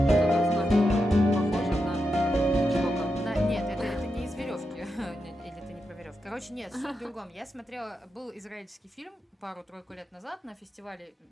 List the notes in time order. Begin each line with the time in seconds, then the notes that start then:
Already playing: C#4 F4 A#4 C#5 F5
0.06 F2 F3 B3 D#4 G#4 B4 D#5, kick, cross-stick, snare
0.12 F5
0.29 F5, snare
0.50 snare
0.70 B2 G#3 D4 F#4, kick, snare
0.87 A#1 A#2 A#3 D4 G#4 A#4 D5, kick, cross-stick, snare
0.93 F#5
1.10 F2 G#3 D4 F#4, snare
1.31 snare
1.52 F#3 C#4 F4, kick, snare
1.69 D#2 D#3 C#4 D#4 F4 D#5, kick, cross-stick, snare
1.73 C#5 F5
1.93 snare
2.13 F#3 C#4 F4 F5, cross-stick, snare
2.33 A#1 C#5, kick, snare
2.54 A#1 A#2, kick, snare
2.74 A#1 F#3 C#4 F4, cross-stick, snare
2.95 snare
3.15 kick, snare
3.32 G#1 G#2 D#4 G#4 D#5, kick, cross-stick, snare
3.36 F#3 C4 D#4 F#4 C5
3.56 F5, snare
3.76 F#3 C4 D#4, snare
3.97 D#2, kick, snare
4.17 D#2 D#3, kick, cross-stick, snare
4.37 D#2 F#3 C4 D#4, snare
4.58 snare
4.78 kick, snare
4.98 C#2 C#3 G#3 C4 F4 G#4 F5 C6, kick, cross-stick, snare
5.19 snare
5.40 F5, cross-stick, snare
5.60 G#1 G#3 F4 C#5, kick, snare
5.80 G#1 G#2, kick, snare
6.01 G#1, cross-stick, snare
6.21 G#3 C4 F4, snare
6.42 D#5, kick, snare
6.62 C#2 C#3 G#3 C4 F4, kick, cross-stick, snare
6.82 F5, snare
7.03 D#5, snare
7.23 G#1 G#3 F4 C#5, kick, snare
7.43 G#1 G#2, kick, cross-stick, snare
7.64 G#1 G#3 C4 F4, snare
7.85 snare
8.04 G#3 C4 C#4 F4 G#4 C5 F5, kick, snare